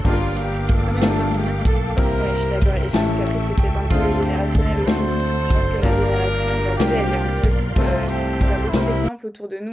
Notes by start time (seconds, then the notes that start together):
0.04 G1 G2 A#3 D4 F4 G4 A4 F5 G5 D6, kick, ride, tambourine
0.13 A#4
0.36 G4, ride, tambourine
0.69 D4 F4 A4, kick, ride
1.01 A3 D4 F4 G4 A4, snare, ride, tambourine
1.07 A#3
1.34 G4, ride
1.65 B1 A4, kick, ride, tambourine
1.96 C2 C3 A#3 C4 E4 G4 A#4 E5 C6, kick, ride, tambourine
2.02 A#4
2.30 ride, tambourine
2.61 kick, ride
2.93 A1 A2 A3 C#4 E4 G4 A4 C#6, snare, ride, tambourine
3.26 E5, ride
3.57 C#2 G5, kick, ride, tambourine
3.90 D2 D3 A3 C4 D4 F4 G#4 D5 F5 C6, kick, ride, tambourine
4.00 A4
4.21 G4, ride, tambourine
4.55 A4, kick, ride
4.85 D2 D3 A3 C4 D4 F#4 A4 C5 F#5, snare, ride, tambourine
4.89 F#4 A4
5.20 ride
5.50 F#1, kick, ride, tambourine
5.82 G1 G2 A#3 D4 F4 G4 A4 A#4 F5 A#5, kick, ride, tambourine
5.92 A#4
6.15 ride, tambourine
6.48 ride
6.78 C2 A#2 A#3 C4 D4 E4 G4 A#4 C6, snare, ride, tambourine
6.87 F4
7.13 ride
7.44 B1, kick, ride, tambourine
7.72 C2 A3 C4 F4, kick, ride, tambourine
7.77 C3 A3 C4 F4 A4 A#4 C5
7.86 C5
8.05 C4 G4, ride, tambourine
8.41 kick, ride
8.69 C2 G3 A#3 E4 A#4 E5 G5, ride, tambourine
8.74 C3 C4 E4 G4 A#4 C5, snare
9.05 ride